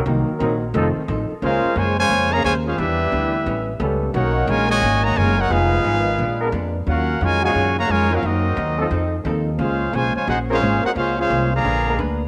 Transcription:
X:1
M:4/4
L:1/8
Q:"Swing" 1/4=176
K:Bbm
V:1 name="Trumpet section"
z8 | [DAcf]2 [Fcda] [Fcda]2 [Adfb] [Fcda] [DAcf] | [=D=G=B=e]6 z2 | [^D^A^c^f]2 [=FAc_a] [^Fc^da]2 [Fcd^a] [=FAc_a] [D^Ac^f] |
[EA_cf]6 z2 | [DBfg]2 [FBda] [Gdfa]2 [Gdfb] [FBda] [DGBf] | [CGBe]6 z2 | [DAcf]2 [Fcda] [Fcda] [EAcg] [DAcf]2 [EAcg] |
[DAcf] [DAcf]2 [A=dfb]3 z2 |]
V:2 name="Hollow-body jazz guitar"
[C,B,EG] z [C,B,EG] z [F,CE=A] z [F,CEA] z | [B,DAc] z [B,DAc] z [B,DAc] z [B,DAc] z | [=E,=B,=D=G] z [E,B,DG] z [=A,,=G,B,^C] z [A,,G,B,C] z | [=B,,^D,^A,^C] z [B,,D,A,C] z [B,,D,A,C] z [B,,D,A,C] z |
[F,_CEA] z [F,CEA] z [B,,A,C=D] z [B,,A,CD] z | [E,G,DF] z [E,G,DF] z [E,G,DF] z [E,G,DF] z | [C,G,B,E] z [C,G,B,E] z [F,CE=A] z [F,CEA] z | [B,DAc] z [B,DAc] z [B,DAc] z [B,DAc] z |
[B,DAc] z [B,DAc] z [B,=DA_c] z [B,DAc] z |]
V:3 name="Trombone section"
z2 [G,CEB] z [F,CE=A] z3 | [A,DBc]3 z2 [A,CDB] z2 | z6 [=G,=B,^C=A]2 | [^D,^A,^C^A]4- [D,A,CA] z3 |
[F,_CEA]3 z2 [A,C=DB] z2 | z3 [F,DEG] z3 [G,CEB] | z3 [F,CE=A] z2 [F,CEA]2 | z4 z [A,CDB] z [A,CDB] |
z4 z [A,_C=DB] z2 |]
V:4 name="Trombone section" clef=bass
z8 | [A,DF]2 [D,F,A,] [D,F,A,]2 [D,F,B,] [D,F,A,] [A,DF] | [=G,=B,=E]6 z2 | [^A,^D^F]2 _A, [^A,,^D,_A,]2 [D,^F,^A,] _A, [^A,DF] |
[A,_CF]6 z2 | [B,DG]2 A, [B,,D,A,]2 [D,G,B,] A, [B,DF] | [G,B,E]6 z2 | [A,DF]2 [D,F,A,] [D,F,A,] G [A,DF]2 G |
[A,DF] [A,DF]2 [=D,F,B,]3 z2 |]
V:5 name="Grand piano" clef=bass
[E,G,B,]3 z [E,=A,C] z3 | z8 | z8 | z8 |
z8 | z8 | z8 | z8 |
z8 |]
V:6 name="Upright bass" clef=bass
C,, z B,,,2 F,,, z =A,,, z | D,, z G,,2 F,,2 E,,2 | =E,,2 =D,,2 =A,,,2 ^C,,2 | =B,,,2 ^A,,,2 _A,,,2 ^F,,,2 |
F,,,2 A,,,2 B,,,2 F,,2 | E,,2 F,,2 G,,2 F,,2 | G,,2 E,,2 F,,2 E,,2 | D,,2 _C,, z B,,,2 A,,, z |
D,,2 C,,2 B,,,2 =D,,2 |]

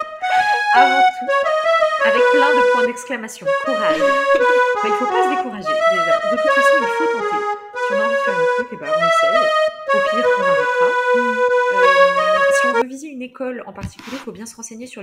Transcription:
X:1
M:3/4
L:1/16
Q:"Swing" 1/4=169
K:B
V:1 name="Accordion"
z2 f2 g4 f4 | z2 c3/2 e/2 d2 e2 d2 c2 | B8 z4 | z2 c2 d4 c4 |
B4 G4 F4 | z2 d2 e4 (3d2 d2 d2 | c4 A4 G4 | z2 B2 c4 B4 |
z2 d2 e4 d4 | z2 c2 d2 B2 c2 B2- | B8 B4 | [K:C#mix] c4 d2 c2 c2 A2 |]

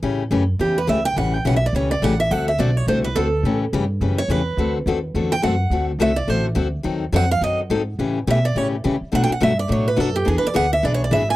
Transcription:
X:1
M:4/4
L:1/8
Q:"Swing" 1/4=211
K:Amix
V:1 name="Steel-string acoustic guitar"
z4 G B e g | f g (3f e d c d f e | f e d c =c B A2- | A z4 c B2- |
B z4 g f2- | f z e d =c z3 | z2 f =f ^d z3 | z2 e d c z3 |
(3f g f e d c B A G | (3^G B d f e (3d c d e ^g |]
V:2 name="Steel-string acoustic guitar"
[C,E,A,CG] z [C,E,A,CG] z [C,E,A,CG] z [C,E,A,CG] z | [C,E,A,CG] z [C,E,A,CG] z [C,E,A,CG] z [C,E,A,CG] z | [D,A,=CFA] z [D,A,CFA] z [D,A,CFA] z [D,A,CFA] z | [C,E,A,CG] z [C,E,A,CG] z [C,E,A,CG] z [C,E,A,CG] z |
[D,A,=CFA] z [D,A,CFA] z [D,A,CFA] z [D,A,CFA] z | [D,A,=CFA] z [D,A,CFA] z [D,A,CFA] z [D,A,CFA] z | [^D,F,^B,^DA] z [D,F,B,DA] z [D,F,B,DA] z [D,F,B,DA] z | [C,E,A,CG] z [C,E,A,CG] z [C,E,A,CG] z [C,E,A,CG] z |
[B,,F,A,DF] z [B,,F,A,DF] z [B,,F,A,DF] z [B,,F,A,DF] z | [E,B,D^G] z [E,B,DG] z [E,B,DG] z [E,B,DG] z |]
V:3 name="Upright bass" clef=bass
A,,2 F,,2 E,,2 C,,2 | A,,,2 B,,,2 C,,2 A,,,2 | D,,2 B,,,2 =C,,2 D,,2 | A,,2 G,,2 F,,2 E,,2 |
D,,2 ^D,,2 E,,2 F,,2 | D,,2 =C,,2 A,,,2 D,,2 | ^D,,2 =F,,2 ^F,,2 ^G,,2 | A,,2 B,,2 A,,2 C, z |
B,, z G,,2 A,,2 F,,2 | E,, z D,,2 B,,,2 ^G,,,2 |]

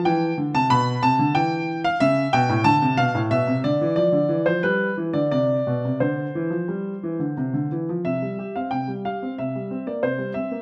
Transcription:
X:1
M:4/4
L:1/16
Q:1/4=91
K:C
V:1 name="Grand piano"
g3 a b2 a2 g3 f e2 g2 | a2 f2 e2 d2 d3 c B3 d | d4 c8- c2 z2 | e3 f g2 f2 e3 d c2 e2 |]
V:2 name="Grand piano" clef=bass
E,2 D, C, B,,2 C, D, E,4 ^C,2 B,, A,, | D, C, B,, A,, B,, C, D, E, F, D, E, F, G,2 E, D, | C,2 B,, C, D,2 E, F, G,2 E, D, C, D, E, F, | C, G, G C C, G, G C C, G, C _B, C, G, C B, |]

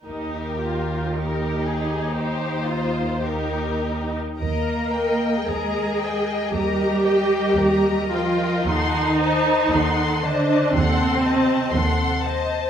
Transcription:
X:1
M:4/4
L:1/8
Q:1/4=57
K:Eb
V:1 name="Violin section"
B2 G2 c2 B2 | b g b g b g b g | c' =a c' a c' a c' a |]
V:2 name="Violin section"
G2 B A G F G2 | [Be] [Be] [Be] [Be] [Be] [Be] [Be] [Be] | [=A_g] [ce] [Ag] [ce] [Ag] [ce] [Ag] [ce] |]
V:3 name="Viola section"
E F E4 E2 | B2 A2 G3 F | E3 D C3 z |]
V:4 name="Cello section" clef=bass
E,,8 | B,2 A,2 G,3 F, | E,3 D, C,3 z |]
V:5 name="Double bass section" clef=bass
E,,8 | E,,2 E,,2 E,,2 E,,2 | E,,2 E,,2 E,,2 E,,2 |]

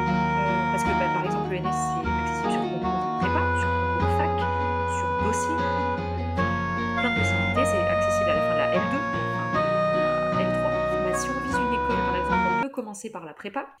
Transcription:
X:1
M:4/4
L:1/16
Q:1/4=76
K:Blyd
V:1 name="Melodica"
A6 G2 F2 A2 G2 F2 | B4 G2 B8 z2 | c3 e3 d6 c4 | d4 d4 c2 B4 A2 |]
V:2 name="Clean electric guitar"
F,2 A,2 D4 A,2 E2 D4 | E,2 B,2 C2 G2 B,2 G2 C2 G2 | E,2 A,2 C2 E2 A,2 E2 C2 E2 | D,2 B,2 C2 F2 B,2 F2 C2 F,2 |]
V:3 name="Steel-string acoustic guitar"
[D,F,A,EF]2 [F,A,EF]2 [D,F,A,EF]2 [F,A,EF] [A,F]3 [F,A,EF]2 [D,F,A,EF] [A,EF] [F,A,EF] [A,EF] | [E,B,CG]2 [E,B,CG]2 [E,B,CG]2 [E,B,CG] [B,CG]3 [E,B,CG]2 [E,B,CG] [B,CG] [E,B,CG] [B,CG] | [F,,C,E,A,CA]2 [E,A,CA]2 [F,,C,E,A,CA]2 [E,A,CA] [E,A,CA]3 [E,A,CA]2 [F,,C,E,A,CA] [E,A,CA] [E,A,CA] [E,A,CA] | [B,,F,CDF]2 [F,CDF]2 [B,,F,CDF]2 [F,CDF] [CDF]3 [F,CDF]2 [B,,F,CDF] [CDF] [F,A,EF] [A,EF] |]
V:4 name="Upright bass" clef=bass
D,,4 D,,6 D,,4 D,,2 | E,,4 E,,6 E,,4 E,,2 | F,,,4 F,,,6 A,,,4 A,,,2 | B,,,4 B,,,6 C,,4 D,,2 |]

